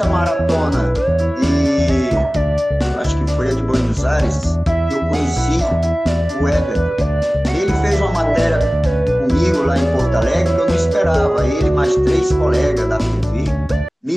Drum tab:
HH |xxxxxxxxxx|xxxxxxxxxx|xxxxxxxxxx|xxxxxxxxxx|
SD |--o-o-o---|--o-o-o---|--o-o-o-o-|-oo---ooo-|
BD |o---o---oo|o--o---ooo|o---o---oo|o--o---ooo|

HH |xxxxxxxxxx|xxxxxxxxxx|
SD |-oo--oo---|-oo-o-o---|
BD |o---o---oo|o--o---ooo|